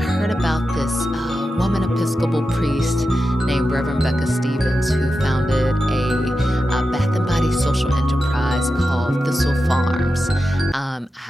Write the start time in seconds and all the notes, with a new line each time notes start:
Already playing: D#3 A#3 F#4 F#6
0.07 F#2 C#4 E6
0.38 A#1 A#2 D#6
0.68 A#2 C#4 C#6
0.99 E3 E6
1.28 C#4 D#6
1.58 A#1 G#3 C#6
1.88 A#2 E3
2.18 A#2 C#4
2.48 A#1 G#3 E6
2.78 A#1 E3 E6
3.08 B1 B2 D#6
3.39 F#3 F#6
3.69 G#3
3.98 D#2 F#3 F#6
4.29 B2 G#3
4.59 B1 F#3 G#6
4.88 D#2 G#3 F#6
5.18 G1 F#3 E6
5.48 G#1 G#2 D#6
5.80 F#3 D#6
6.09 B3 F#6
6.39 B1 F#3 E6
6.69 B3 D#6
6.99 G#2 F#3
7.29 G#1 B3 D#6
7.59 C2 F#3 D#6
7.88 C#2 C#3 C#6
8.19 F3 F6
8.50 B3 F6
8.78 F2 F3 F6
9.08 C#3 B3
9.39 C#2 F3 G#6
9.68 F2 B3 F6
9.99 F1 F3
10.29 F#1 F#2 F#6
10.58 E3 G#6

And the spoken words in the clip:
heard about this uh, woman Episcopal priest named Reverend Becca Stevens who founded a, a Bath and Body social enterprise called Thistle Farms. Um,